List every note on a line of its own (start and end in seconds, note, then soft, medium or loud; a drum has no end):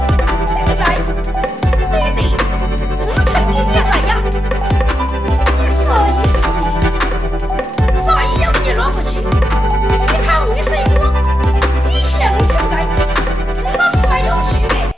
0.00 1.41 E3 medium
0.00 1.40 G3 medium
0.00 1.41 E4 loud
0.00 1.40 B4 medium
0.04 closed hi-hat medium
0.09 0.65 E1 loud
0.09 4.66 D3 medium
0.09 0.64 E3 loud
0.09 0.64 E4 medium
0.09 0.64 G4 medium
0.09 0.64 D5 medium
0.09 0.64 F#5 loud
0.09 0.15 D6 medium
0.09 kick loud
0.09 closed hi-hat medium
0.19 0.25 D6 medium
0.19 cross-stick medium
0.28 0.41 A5 medium
0.28 clap medium
0.28 closed hi-hat medium
0.47 0.60 A5 medium
0.47 closed hi-hat medium
0.66 1.41 E1 loud
0.66 1.42 E3 medium
0.66 1.42 E4 medium
0.66 1.42 G4 medium
0.66 1.42 D5 medium
0.66 1.42 F#5 loud
0.66 closed hi-hat soft
0.72 closed hi-hat medium
0.77 closed hi-hat soft
0.81 closed hi-hat medium
0.86 clap loud
0.86 closed hi-hat medium
0.96 cross-stick medium
1.05 closed hi-hat medium
1.24 closed hi-hat medium
1.34 1.48 G5 medium
1.43 3.15 F#3 medium
1.43 4.67 A3 medium
1.43 3.15 C4 medium
1.43 4.67 F#5 medium
1.43 cross-stick medium
1.43 closed hi-hat soft
1.49 closed hi-hat medium
1.54 closed hi-hat soft
1.58 closed hi-hat medium
1.63 2.19 F#1 loud
1.63 2.18 F#3 loud
1.63 2.18 F#4 medium
1.63 2.18 A4 medium
1.63 2.18 C5 medium
1.63 1.76 F#5 medium
1.63 2.18 A5 loud
1.63 kick loud
1.63 closed hi-hat medium
1.73 cross-stick medium
1.82 1.95 F#5 medium
1.82 closed hi-hat medium
2.01 2.55 B5 medium
2.01 closed hi-hat medium
2.20 3.15 F#1 loud
2.20 3.14 F#3 medium
2.20 3.14 F#4 medium
2.20 3.14 A4 medium
2.20 3.14 C5 medium
2.20 3.14 D5 medium
2.20 kick medium
2.20 closed hi-hat soft
2.25 closed hi-hat medium
2.31 closed hi-hat soft
2.35 closed hi-hat medium
2.40 cross-stick medium
2.40 clap loud
2.40 closed hi-hat medium
2.59 closed hi-hat medium
2.78 closed hi-hat medium
2.97 closed hi-hat medium
3.02 closed hi-hat medium
3.07 closed hi-hat soft
3.12 closed hi-hat medium
3.16 3.72 G1 loud
3.16 7.55 G3 medium
3.16 3.72 G3 loud
3.16 3.72 G4 medium
3.16 3.72 A4 medium
3.16 7.55 B4 medium
3.16 3.72 B4 medium
3.16 3.72 F#5 loud
3.16 3.23 D6 medium
3.16 kick loud
3.16 closed hi-hat medium
3.27 3.33 D6 medium
3.27 cross-stick medium
3.36 3.49 A5 medium
3.36 clap medium
3.36 closed hi-hat medium
3.55 3.68 A5 medium
3.55 closed hi-hat medium
3.74 4.72 G1 loud
3.74 4.68 G3 medium
3.74 4.68 G4 medium
3.74 4.68 A4 medium
3.74 4.68 B4 medium
3.74 4.68 F#5 loud
3.74 3.82 A5 medium
3.74 closed hi-hat medium
3.79 closed hi-hat medium
3.84 3.97 G5 loud
3.84 closed hi-hat soft
3.89 closed hi-hat medium
3.93 clap loud
3.93 closed hi-hat medium
4.04 cross-stick medium
4.13 closed hi-hat medium
4.32 closed hi-hat medium
4.51 cross-stick medium
4.51 closed hi-hat medium
4.56 closed hi-hat medium
4.61 4.67 G5 medium
4.61 closed hi-hat medium
4.66 closed hi-hat medium
4.70 5.26 C2 loud
4.70 6.23 C3 medium
4.70 7.56 E3 medium
4.70 5.26 C4 loud
4.70 7.56 E4 loud
4.70 5.26 G4 medium
4.70 5.26 B4 medium
4.70 5.26 D5 medium
4.70 5.26 A5 loud
4.70 kick loud
4.70 closed hi-hat medium
4.80 cross-stick medium
4.90 clap medium
4.90 closed hi-hat medium
5.00 5.06 B5 medium
5.09 5.15 B5 medium
5.09 closed hi-hat medium
5.28 6.22 C2 loud
5.28 6.22 C4 medium
5.28 6.22 G4 medium
5.28 6.22 B4 medium
5.28 6.22 D5 medium
5.28 6.22 E5 medium
5.28 5.36 A5 medium
5.28 kick medium
5.28 closed hi-hat medium
5.33 closed hi-hat medium
5.38 5.51 G5 medium
5.38 closed hi-hat medium
5.43 closed hi-hat medium
5.47 cross-stick medium
5.47 clap loud
5.47 closed hi-hat medium
5.47 swell medium
5.66 closed hi-hat medium
5.86 closed hi-hat medium
5.96 cross-stick medium
6.05 6.12 G5 medium
6.05 open hi-hat medium
6.10 closed hi-hat medium
6.15 6.21 G5 medium
6.15 closed hi-hat medium
6.20 closed hi-hat medium
6.24 6.80 E1 loud
6.24 10.82 D3 medium
6.24 6.80 E3 loud
6.24 6.80 E4 medium
6.24 6.80 G4 medium
6.24 6.80 D5 medium
6.24 6.80 F#5 loud
6.24 6.31 D6 medium
6.24 kick loud
6.24 closed hi-hat medium
6.24 crash medium
6.34 6.40 D6 medium
6.34 cross-stick medium
6.43 6.57 A5 medium
6.43 clap medium
6.43 closed hi-hat medium
6.63 6.76 A5 medium
6.63 closed hi-hat medium
6.82 7.56 E1 loud
6.82 7.58 E3 medium
6.82 7.58 E4 medium
6.82 7.58 G4 medium
6.82 7.58 D5 medium
6.82 7.58 F#5 loud
6.82 closed hi-hat medium
6.87 closed hi-hat medium
6.92 closed hi-hat medium
6.97 closed hi-hat medium
7.01 clap loud
7.01 closed hi-hat medium
7.11 cross-stick medium
7.20 closed hi-hat medium
7.40 closed hi-hat medium
7.50 7.63 G5 medium
7.59 9.30 F#3 medium
7.59 10.83 A3 medium
7.59 9.30 C4 medium
7.59 9.30 F#4 medium
7.59 cross-stick medium
7.59 closed hi-hat medium
7.64 closed hi-hat medium
7.69 closed hi-hat medium
7.74 closed hi-hat medium
7.78 8.34 F#1 loud
7.78 8.34 F#3 loud
7.78 8.34 F#4 medium
7.78 8.34 A4 medium
7.78 8.34 C5 medium
7.78 7.91 F#5 medium
7.78 8.34 A5 loud
7.78 kick loud
7.78 closed hi-hat medium
7.88 cross-stick medium
7.97 8.11 F#5 medium
7.97 closed hi-hat medium
8.17 8.71 B5 medium
8.17 closed hi-hat medium
8.36 9.30 F#1 loud
8.36 9.30 F#3 medium
8.36 9.30 F#4 medium
8.36 9.30 A4 medium
8.36 9.30 C5 medium
8.36 9.30 D5 medium
8.36 kick medium
8.36 closed hi-hat soft
8.41 closed hi-hat medium
8.46 closed hi-hat soft
8.50 closed hi-hat medium
8.55 cross-stick medium
8.55 clap loud
8.55 closed hi-hat medium
8.74 closed hi-hat medium
8.93 closed hi-hat medium
9.13 closed hi-hat medium
9.18 closed hi-hat medium
9.23 closed hi-hat soft
9.27 closed hi-hat medium
9.32 9.88 G1 loud
9.32 9.87 G3 loud
9.32 13.70 G3 medium
9.32 10.84 B3 medium
9.32 9.87 G4 medium
9.32 9.87 A4 medium
9.32 9.88 B4 medium
9.32 10.84 F#5 loud
9.32 9.88 F#5 loud
9.32 9.38 D6 medium
9.32 kick loud
9.32 closed hi-hat medium
9.42 9.48 D6 medium
9.42 cross-stick medium
9.51 9.64 A5 medium
9.51 clap medium
9.51 closed hi-hat medium
9.70 9.84 A5 loud
9.70 closed hi-hat medium
9.90 10.84 G1 loud
9.90 10.84 G3 medium
9.90 10.84 G4 medium
9.90 10.84 A4 medium
9.90 10.84 B4 medium
9.90 10.84 F#5 loud
9.90 9.98 A5 medium
9.90 closed hi-hat soft
9.95 closed hi-hat medium
10.00 10.12 G5 loud
10.00 closed hi-hat soft
10.04 closed hi-hat medium
10.09 clap loud
10.09 closed hi-hat medium
10.19 cross-stick medium
10.28 closed hi-hat medium
10.47 closed hi-hat medium
10.67 cross-stick medium
10.67 closed hi-hat soft
10.72 closed hi-hat medium
10.77 10.83 G5 medium
10.77 closed hi-hat medium
10.81 closed hi-hat medium
10.86 11.42 C2 medium
10.86 12.38 C3 medium
10.86 13.71 E3 medium
10.86 11.41 C4 loud
10.86 13.71 E4 loud
10.86 11.41 G4 medium
10.86 13.71 B4 medium
10.86 11.41 B4 medium
10.86 11.41 D5 medium
10.86 10.92 G5 medium
10.86 11.41 A5 loud
10.86 kick loud
10.86 closed hi-hat medium
10.96 cross-stick medium
11.05 closed hi-hat medium
11.15 11.21 B5 medium
11.24 11.31 B5 medium
11.24 closed hi-hat medium
11.43 12.38 C2 loud
11.43 12.37 C4 medium
11.43 12.37 G4 medium
11.43 12.37 B4 medium
11.43 12.37 D5 medium
11.43 12.37 E5 medium
11.43 11.52 A5 medium
11.43 kick medium
11.43 closed hi-hat soft
11.49 closed hi-hat medium
11.54 11.66 G5 medium
11.54 closed hi-hat soft
11.58 closed hi-hat medium
11.63 cross-stick medium
11.63 clap loud
11.63 closed hi-hat medium
11.82 closed hi-hat medium
12.01 closed hi-hat medium
12.20 12.27 G5 medium
12.20 closed hi-hat soft
12.25 closed hi-hat medium
12.31 12.36 G5 medium
12.31 closed hi-hat soft
12.35 closed hi-hat medium
12.40 12.95 E1 loud
12.40 14.91 D3 medium
12.40 12.95 E3 loud
12.40 12.95 E4 medium
12.40 12.95 G4 medium
12.40 12.95 D5 medium
12.40 12.95 F#5 loud
12.40 12.46 D6 medium
12.40 kick loud
12.40 closed hi-hat medium
12.50 12.56 D6 medium
12.50 cross-stick medium
12.59 12.72 A5 medium
12.59 clap medium
12.59 closed hi-hat medium
12.78 12.91 A5 medium
12.78 closed hi-hat medium
12.97 13.71 E1 loud
12.97 13.73 E3 medium
12.97 13.73 E4 medium
12.97 13.73 G4 medium
12.97 13.73 D5 medium
12.97 13.73 F#5 loud
12.97 closed hi-hat soft
13.02 closed hi-hat medium
13.07 closed hi-hat soft
13.12 closed hi-hat medium
13.17 clap loud
13.17 closed hi-hat medium
13.27 cross-stick medium
13.36 closed hi-hat medium
13.55 closed hi-hat medium
13.65 13.78 G5 loud
13.74 14.91 F#3 medium
13.74 14.91 A3 medium
13.74 14.91 C4 medium
13.74 14.91 F#5 medium
13.74 cross-stick medium
13.74 closed hi-hat soft
13.79 closed hi-hat medium
13.84 closed hi-hat soft
13.89 closed hi-hat medium
13.93 14.49 F#1 loud
13.93 14.49 F#3 medium
13.93 14.49 F#4 medium
13.93 14.49 A4 medium
13.93 14.49 C5 medium
13.93 14.07 F#5 loud
13.93 14.49 A5 loud
13.93 kick loud
13.93 closed hi-hat medium
14.04 cross-stick medium
14.13 14.26 F#5 medium
14.13 closed hi-hat medium
14.32 14.86 B5 medium
14.32 closed hi-hat medium
14.51 14.91 F#1 loud
14.51 14.91 F#3 medium
14.51 14.91 F#4 medium
14.51 14.91 A4 medium
14.51 14.91 C5 medium
14.51 14.91 D5 medium
14.51 kick medium
14.51 closed hi-hat soft
14.56 closed hi-hat medium
14.61 closed hi-hat soft
14.66 closed hi-hat medium
14.70 cross-stick medium
14.70 clap loud
14.70 closed hi-hat medium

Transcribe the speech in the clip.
称谁？对对。我称给你谁呀？给你少爷四爷，少爷要给你落福气，给他我的水果，你想称谁？我父爱永续的